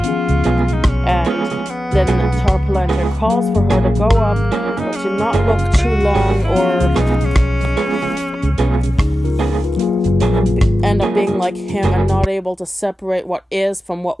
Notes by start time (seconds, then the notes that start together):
Already playing: F4
0.02 D#3 B3 C#4, closed hi-hat
0.08 F3 G#4
0.29 C#2 C#3 G#3, closed hi-hat
0.44 B1 G#3 B3 C#4 F4 G#4, closed hi-hat
0.68 C#3 G#3, closed hi-hat
0.73 D#4
0.84 B1, kick, cross-stick, closed hi-hat
0.88 C#4
1.09 C#3 G#3, closed hi-hat
1.25 G#3 B3 C#4 F4 G#4, closed hi-hat
1.30 C#4
1.50 C#3 G#3 B3 F4 G#4, closed hi-hat
1.66 closed hi-hat
1.70 B3
1.91 C#2 C#3 G#3, closed hi-hat
2.07 B1 G#3 B3 C#4 F4 G#4, closed hi-hat
2.32 C#3 G#3, closed hi-hat
2.48 C#2, kick, cross-stick, closed hi-hat
2.73 C#3 G#3, closed hi-hat
2.89 G#3 B3 C#4 F4 G#4, open hi-hat
3.15 closed hi-hat
3.26 F#3 A#3
3.30 G#4 F5, closed hi-hat
3.54 F#1 F#2 C#3, closed hi-hat
3.70 A#1 F3 G#3 A#3 C#4 F4 G#4, cross-stick, closed hi-hat
3.95 F#2 C#3, closed hi-hat
4.10 G#1 A#3, kick, cross-stick, closed hi-hat
4.35 F#2 C#3, closed hi-hat
4.51 F3 G#3 A#3 C#4 F4 G#4, closed hi-hat
4.77 F#2 C#3 F3 A#3 C#4 D#4 G#4, closed hi-hat
4.93 C#4, closed hi-hat
5.18 F#2 C#3, closed hi-hat
5.33 F#1 F3 G#3 A#3 C#4 F4 G#4, closed hi-hat
5.58 F#2 C#3, closed hi-hat
5.74 C#2, kick, cross-stick, closed hi-hat
5.78 F#4
5.99 F#2 C#3, closed hi-hat
6.14 G#1 F3 G#3 A#3 C#4 F4 G#4, open hi-hat
6.40 F4, closed hi-hat
6.53 F3 B3, closed hi-hat
6.57 C#4 G#4
6.80 C#2 C#3 G#3, closed hi-hat
6.95 B1 G#3 B3 C#4 F4 G#4, cross-stick, closed hi-hat
7.00 D#4
7.20 C#3 G#3, closed hi-hat
7.25 C#4
7.36 B1, kick, cross-stick, closed hi-hat
7.61 C#3 G#3, closed hi-hat
7.76 G#3 B3 C#4 F4 G#4, closed hi-hat
8.02 C#3 G#3 B3 F4 G#4, closed hi-hat
8.17 closed hi-hat
8.42 C#2 C#3 G#3, closed hi-hat
8.58 B1 G#3 B3 C#4 F4 G#4, closed hi-hat
8.83 C#3 G#3, closed hi-hat
8.99 C#2 D#4 G#4, kick, cross-stick, closed hi-hat
9.23 C#3 G#3 F4 A#4, closed hi-hat
9.39 G#3 B3 C#4 F4 G#4, open hi-hat
9.64 F4 B4, closed hi-hat
9.76 F#3 A#3, closed hi-hat
9.81 F4 G#4
10.04 F#1 F#2 C#3, closed hi-hat
10.20 A#1 F3 G#3 A#3 C#4 F4 G#4, closed hi-hat
10.46 F#2 C#3, closed hi-hat
10.61 G#1, kick, cross-stick, closed hi-hat
10.86 F#2 C#3, closed hi-hat
11.01 F3 G#3 A#3 C#4 F4 G#4, closed hi-hat
11.27 F#2 C#3 F3 A#3 C#4 G#4, closed hi-hat
11.42 closed hi-hat
11.68 F#2 C#3, closed hi-hat
11.83 F#1 F3 G#3 A#3 C#4 F4 G#4, closed hi-hat
12.08 F#2 C#3, closed hi-hat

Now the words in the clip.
And then Tar Palantir calls for her to go up, but to not look too long or b- end up being like him and not able to separate what is from what